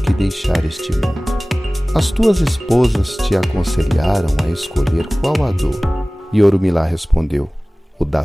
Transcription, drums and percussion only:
0.07 kick loud
0.07 closed hi-hat soft
0.07 percussion blips loud
0.07 shaker soft
0.20 claves soft
0.30 open hi-hat loud
0.30 shaker medium
0.44 closed hi-hat medium
0.44 claves medium
0.44 shaker medium
0.55 finger snap loud
0.55 kick loud
0.55 closed hi-hat soft
0.55 shaker soft
0.78 open hi-hat loud
0.78 claves soft
0.78 shaker medium
0.92 closed hi-hat medium
0.92 shaker soft
1.03 kick loud
1.03 closed hi-hat soft
1.03 claves medium
1.03 shaker soft
1.16 percussion blips medium
1.27 open hi-hat loud
1.27 percussion blips medium
1.27 shaker medium
1.40 closed hi-hat medium
1.40 claves soft
1.40 shaker soft
1.51 finger snap loud
1.51 kick loud
1.51 open hi-hat soft
1.51 shaker soft
1.64 claves medium
1.75 open hi-hat loud
1.75 shaker medium
1.88 open hi-hat soft
1.88 shaker medium
1.99 kick loud
1.99 closed hi-hat soft
1.99 percussion blips loud
1.99 claves soft
1.99 shaker soft
2.23 open hi-hat loud
2.23 claves medium
2.23 shaker medium
2.36 closed hi-hat medium
2.36 shaker medium
2.47 finger snap medium
2.47 kick loud
2.47 closed hi-hat soft
2.47 shaker soft
2.60 claves soft
2.71 open hi-hat loud
2.71 shaker loud
2.84 closed hi-hat medium
2.84 claves medium
2.84 shaker medium
2.95 kick loud
2.95 closed hi-hat soft
2.95 shaker soft
3.19 open hi-hat loud
3.19 claves soft
3.19 shaker loud
3.32 closed hi-hat medium
3.32 shaker soft
3.43 finger snap loud
3.43 kick loud
3.43 open hi-hat soft
3.43 claves medium
3.43 shaker soft
3.67 open hi-hat loud
3.67 percussion blips medium
3.67 shaker loud
3.80 open hi-hat soft
3.80 claves soft
3.80 shaker medium
3.91 kick loud
3.91 closed hi-hat soft
3.91 percussion blips medium
3.91 shaker soft
4.04 claves medium
4.15 open hi-hat medium
4.15 shaker loud
4.28 closed hi-hat medium
4.28 shaker medium
4.39 finger snap medium
4.39 kick loud
4.39 closed hi-hat soft
4.39 claves soft
4.39 shaker soft
4.63 open hi-hat loud
4.63 claves medium
4.63 shaker medium
4.76 closed hi-hat soft
4.76 shaker medium
4.87 kick loud
4.87 closed hi-hat soft
4.87 shaker soft
5.00 percussion blips medium
5.00 claves soft
5.11 open hi-hat loud
5.11 percussion blips medium
5.11 shaker medium
5.24 closed hi-hat medium
5.24 claves medium
5.24 shaker medium
5.35 finger snap medium
5.35 kick loud
5.35 open hi-hat soft
5.35 shaker soft
5.59 open hi-hat loud
5.59 claves soft
5.59 shaker medium
5.72 open hi-hat soft
5.72 shaker medium
5.83 kick loud

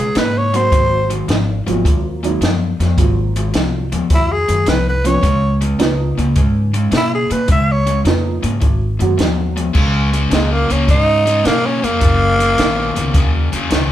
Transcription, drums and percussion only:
0.15 snare loud
0.15 closed hi-hat medium
0.54 closed hi-hat medium
0.72 kick loud
0.72 closed hi-hat medium
1.10 closed hi-hat medium
1.29 snare loud
1.29 closed hi-hat medium
1.68 closed hi-hat soft
1.85 kick loud
1.85 closed hi-hat medium
2.24 closed hi-hat medium
2.42 snare loud
2.42 closed hi-hat medium
2.80 snare soft
2.80 closed hi-hat medium
2.98 kick loud
2.98 closed hi-hat medium
3.36 closed hi-hat medium
3.54 snare loud
3.54 closed hi-hat medium
3.92 closed hi-hat medium
4.10 kick loud
4.10 closed hi-hat medium
4.49 closed hi-hat medium
4.66 snare loud
4.66 closed hi-hat medium
5.05 closed hi-hat medium
5.23 kick loud
5.23 closed hi-hat medium
5.62 closed hi-hat soft
5.80 snare medium
5.80 closed hi-hat medium
6.19 closed hi-hat medium
6.36 kick loud
6.36 closed hi-hat medium
6.74 closed hi-hat medium
6.92 snare loud
6.92 closed hi-hat medium
7.31 closed hi-hat medium
7.48 kick loud
7.48 closed hi-hat medium
7.87 closed hi-hat medium
8.05 snare loud
8.05 closed hi-hat medium
8.44 closed hi-hat medium
8.62 kick loud
8.62 closed hi-hat medium
9.00 closed hi-hat medium
9.19 snare loud
9.19 closed hi-hat medium
9.57 closed hi-hat medium
9.75 kick loud
9.75 crash medium
10.13 closed hi-hat medium
10.31 snare loud
10.31 closed hi-hat medium
10.70 closed hi-hat medium
10.88 kick loud
10.88 closed hi-hat medium
11.27 closed hi-hat medium
11.45 snare loud
11.45 closed hi-hat medium
11.84 closed hi-hat medium
12.01 kick loud
12.01 closed hi-hat medium
12.40 closed hi-hat medium
12.58 snare loud
12.58 closed hi-hat medium
12.96 closed hi-hat medium
13.14 kick loud
13.14 closed hi-hat medium
13.53 closed hi-hat medium
13.71 snare loud
13.71 closed hi-hat medium

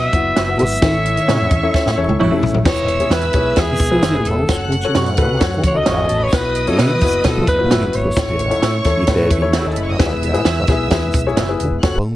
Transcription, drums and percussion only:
0.13 kick loud
0.13 closed hi-hat medium
0.36 snare loud
0.36 closed hi-hat loud
0.59 closed hi-hat medium
0.82 kick loud
0.82 snare loud
0.82 closed hi-hat medium
1.05 closed hi-hat medium
1.17 closed hi-hat medium
1.29 snare loud
1.29 closed hi-hat medium
1.51 kick medium
1.51 closed hi-hat medium
1.74 kick loud
1.74 snare medium
1.86 snare medium
2.09 high tom medium
2.21 mid tom medium
2.43 floor tom loud
2.54 floor tom medium
2.65 kick loud
2.65 snare loud
2.65 crash loud
2.88 closed hi-hat medium
3.00 closed hi-hat medium
3.11 snare loud
3.11 closed hi-hat loud
3.21 closed hi-hat medium
3.33 kick medium
3.33 closed hi-hat medium
3.56 kick loud
3.56 snare loud
3.56 closed hi-hat medium
3.80 kick loud
3.80 closed hi-hat medium
4.03 snare loud
4.03 closed hi-hat loud
4.25 closed hi-hat medium
4.49 kick loud
4.49 snare loud
4.49 closed hi-hat medium
4.72 closed hi-hat medium
4.95 snare loud
4.95 closed hi-hat medium
5.06 closed hi-hat medium
5.17 kick loud
5.17 closed hi-hat medium
5.40 kick loud
5.40 snare loud
5.40 closed hi-hat medium
5.64 kick loud
5.64 closed hi-hat medium
5.86 snare loud
5.86 closed hi-hat loud
6.09 closed hi-hat medium
6.32 kick loud
6.32 snare loud
6.32 closed hi-hat loud
6.55 closed hi-hat medium
6.67 closed hi-hat medium
6.79 snare loud
6.79 closed hi-hat medium
7.01 kick loud
7.01 snare soft
7.01 closed hi-hat medium
7.24 kick loud
7.24 snare loud
7.24 closed hi-hat medium
7.47 kick loud
7.47 closed hi-hat medium
7.71 snare loud
7.71 closed hi-hat medium
7.93 closed hi-hat medium
8.17 kick loud
8.17 snare loud
8.17 closed hi-hat medium
8.39 closed hi-hat medium
8.51 closed hi-hat medium
8.62 snare loud
8.62 closed hi-hat medium
8.84 kick loud
8.84 snare soft
8.84 closed hi-hat medium
9.07 kick loud
9.07 snare loud
9.07 closed hi-hat medium
9.31 kick loud
9.31 closed hi-hat medium
9.53 snare loud
9.53 closed hi-hat loud
9.76 closed hi-hat medium
10.00 kick loud
10.00 snare loud
10.00 closed hi-hat medium
10.23 closed hi-hat medium
10.34 closed hi-hat medium
10.45 snare loud
10.45 closed hi-hat medium
10.67 kick loud
10.67 snare soft
10.67 closed hi-hat medium
10.90 kick medium
10.90 snare loud
10.90 closed hi-hat medium
11.14 kick loud
11.14 closed hi-hat medium
11.37 snare loud
11.37 closed hi-hat loud
11.60 closed hi-hat medium
11.83 kick loud
11.83 snare loud
11.83 closed hi-hat loud

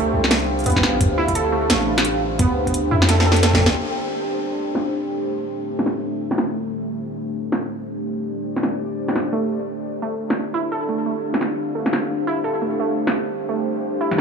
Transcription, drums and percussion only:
0.24 snare medium
0.31 snare loud
0.31 snare medium
0.31 closed hi-hat medium
0.59 closed hi-hat soft
0.64 closed hi-hat soft
0.66 closed hi-hat medium
0.70 closed hi-hat soft
0.72 closed hi-hat soft
0.76 kick loud
0.76 snare medium
0.83 snare medium
1.01 kick loud
1.01 closed hi-hat medium
1.28 kick medium
1.28 closed hi-hat soft
1.35 closed hi-hat medium
1.70 snare loud
1.70 closed hi-hat medium
1.98 snare medium
1.98 closed hi-hat soft
2.05 closed hi-hat medium
2.39 kick loud
2.39 closed hi-hat medium
2.67 kick medium
2.67 closed hi-hat soft
2.74 closed hi-hat medium
3.02 snare medium
3.09 snare medium
3.09 closed hi-hat medium
3.20 snare medium
3.32 snare medium
3.36 closed hi-hat soft
3.43 snare medium
3.43 closed hi-hat medium
3.54 kick loud
3.54 snare medium
3.61 kick medium
3.66 snare loud
4.75 snare medium
5.79 snare medium
5.86 snare medium
6.31 snare medium
6.38 snare medium
7.52 snare medium
8.56 snare medium
8.63 snare medium
9.08 snare medium
9.16 snare medium
10.30 snare medium
11.34 snare medium
11.41 snare medium
11.86 snare medium
11.93 snare medium
13.07 snare medium
14.11 snare medium

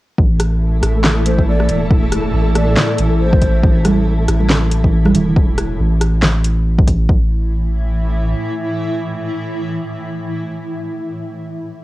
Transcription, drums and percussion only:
0.18 kick loud
0.40 cross-stick medium
0.40 closed hi-hat medium
0.83 cross-stick medium
0.83 closed hi-hat medium
1.04 snare loud
1.04 clap medium
1.26 closed hi-hat medium
1.39 kick medium
1.60 cross-stick medium
1.69 closed hi-hat medium
1.91 kick loud
2.12 cross-stick medium
2.12 closed hi-hat medium
2.55 cross-stick medium
2.55 closed hi-hat medium
2.77 snare loud
2.77 clap medium
2.98 closed hi-hat medium
3.33 kick loud
3.42 kick medium
3.42 closed hi-hat medium
3.63 kick loud
3.85 cross-stick medium
3.85 closed hi-hat medium
3.85 high conga loud
4.28 cross-stick medium
4.28 closed hi-hat medium
4.40 high conga medium
4.50 snare loud
4.50 clap medium
4.71 closed hi-hat medium
4.84 kick medium
5.05 cross-stick medium
5.05 high conga loud
5.15 closed hi-hat medium
5.15 low conga loud
5.28 low conga medium
5.36 kick loud
5.58 cross-stick medium
5.58 closed hi-hat medium
6.01 cross-stick medium
6.01 closed hi-hat medium
6.22 snare loud
6.22 clap medium
6.44 closed hi-hat medium
6.78 kick loud
6.87 kick medium
6.87 closed hi-hat medium
7.09 kick loud

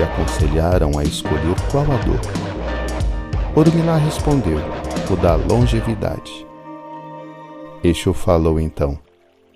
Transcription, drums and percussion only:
0.28 closed hi-hat medium
0.39 kick loud
0.39 closed hi-hat medium
0.72 kick loud
0.93 closed hi-hat medium
1.05 snare loud
1.05 closed hi-hat medium
1.58 kick medium
1.58 closed hi-hat medium
1.70 closed hi-hat medium
2.02 kick loud
2.23 closed hi-hat medium
2.29 cross-stick medium
2.35 snare loud
2.35 closed hi-hat medium
2.88 closed hi-hat medium
3.00 kick loud
3.00 closed hi-hat medium
3.33 kick loud
3.66 snare loud
3.66 closed hi-hat medium
4.19 kick medium
4.19 cross-stick soft
4.19 closed hi-hat medium
4.31 closed hi-hat medium
4.84 closed hi-hat soft
4.91 closed hi-hat soft
4.96 snare loud
4.96 closed hi-hat medium
5.07 closed hi-hat medium
5.17 cross-stick soft
5.29 kick loud
5.50 closed hi-hat medium
5.61 kick loud

